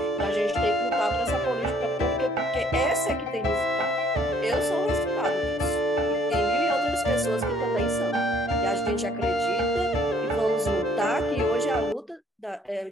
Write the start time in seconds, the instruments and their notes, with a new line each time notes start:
Already playing: nylon-string guitar D3 F4, quena A4, charango A4 D5 F5, soprano saxophone D5
0.18 nylon-string guitar D4, quena A4, charango A4 D5 F5, soprano saxophone D5, bombo rim, bombo low
0.37 charango D5 F5
0.54 nylon-string guitar F4, charango A4 D5 F5, quena D5, soprano saxophone F5, bombo low
0.89 nylon-string guitar D4, charango A4 D5 F5, quena C5, soprano saxophone F5, bombo rim
1.10 charango D5 F5, bombo low
1.27 nylon-string guitar C3, charango E4 G4 C5 E5 G5, quena G4, soprano saxophone D5, bombo low
1.45 quena G4, soprano saxophone C5
1.63 nylon-string guitar C4, charango E4 C5 E5 G5, quena A4, soprano saxophone D5, bombo rim, bombo low
1.81 charango E4 C5 G5
1.99 nylon-string guitar E4, charango E4 G4 C5 E5 G5, quena G4, soprano saxophone D5, bombo low
2.16 quena G4, soprano saxophone C5
2.33 nylon-string guitar C4, charango E4 C5 E5, quena C5, soprano saxophone E5, bombo rim
2.38 charango G5
2.54 charango E4 C5 G5, bombo low
2.71 nylon-string guitar E4, charango E4 G4 C5 E5 G5, quena C5, soprano saxophone E5, bombo low
3.09 nylon-string guitar C4, charango E4 C5 E5 G5, bombo low
3.26 charango E4 C5 G5
3.42 nylon-string guitar E4, charango E4 G4 C5 E5 G5, quena C5, soprano saxophone E5, bombo low
3.79 nylon-string guitar C4, charango E4 C5 E5 G5, bombo rim
3.98 charango E4 C5 G5
4.15 nylon-string guitar D3, quena A4, charango A4 D5 F5, soprano saxophone D5, bombo low
4.33 quena G4, soprano saxophone C5
4.50 nylon-string guitar D4, quena A4, charango A4 D5 F5, soprano saxophone D5, bombo rim, bombo low
4.69 charango D5 F5
4.87 nylon-string guitar F4, quena A4, charango A4 D5 F5, soprano saxophone D5, bombo low
5.06 quena G4, soprano saxophone C5
5.22 nylon-string guitar D4, quena A4, charango A4 D5 F5, soprano saxophone D5, bombo rim
5.42 charango D5 F5, bombo low
5.59 nylon-string guitar F4, quena A4, charango A4 D5 F5, soprano saxophone D5, bombo low
5.96 nylon-string guitar D4, charango A4 D5 F5, bombo rim, bombo low
6.14 charango D5 F5
6.32 nylon-string guitar F4, charango A4 D5 F5, quena D5, soprano saxophone F5, bombo low
6.69 nylon-string guitar D4, charango A4 D5 F5, bombo rim
6.87 charango D5 F5, bombo low
7.04 nylon-string guitar A#2, quena A#4, charango A#4 D5 F5, soprano saxophone D5, bombo low
7.23 quena A4, soprano saxophone C5
7.40 nylon-string guitar A#3, quena G4, soprano saxophone A#4, charango A#4 D5 F5, bombo rim, bombo low
7.60 charango D5 F5
7.76 nylon-string guitar D4, quena A#4, charango A#4 D5 F5, soprano saxophone D5, bombo low
8.13 nylon-string guitar A#3, charango A#4 D5 F5, quena D5, soprano saxophone G5, bombo rim
8.32 charango D5 F5, bombo low
8.48 nylon-string guitar D4, quena A#4, charango A#4 D5 F5, soprano saxophone F5, bombo low
8.86 nylon-string guitar A#3, charango A#4 D5 F5, bombo rim, bombo low
9.04 charango D5 F5
9.21 nylon-string guitar D4, quena A#4, charango A#4 D5 F5, soprano saxophone F5, bombo low
9.58 nylon-string guitar A#3, charango A#4 D5 F5, bombo rim, bombo low
9.76 charango D5 F5, bombo low
9.93 nylon-string guitar D3, quena A4, charango A4 D5 F5, soprano saxophone D5, bombo low
10.11 quena G4, soprano saxophone C5
10.29 nylon-string guitar D4, quena A4, charango A4 D5 F5, soprano saxophone D5, bombo rim, bombo low
10.48 charango D5 F5
10.64 nylon-string guitar F4, quena A4, charango A4 D5 F5, soprano saxophone D5, bombo low
10.82 quena G4, soprano saxophone C5
11.00 nylon-string guitar D4, quena A4, charango A4, soprano saxophone D5, bombo rim
11.04 charango D5 F5
11.19 charango D5 F5, bombo low
11.36 nylon-string guitar F4, quena A4, charango A4 D5, soprano saxophone D5, bombo low
11.40 charango F5
11.74 nylon-string guitar D4, charango A4 D5 F5, bombo rim, bombo low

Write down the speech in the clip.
então a gente tem que lutar para essa política pública, porque essa é que tem resultado. Eu sou o resultado disso. E tem mil e outras pessoas que também são. E a gente acredita e vamos lutar, que hoje é a luta, da, é, o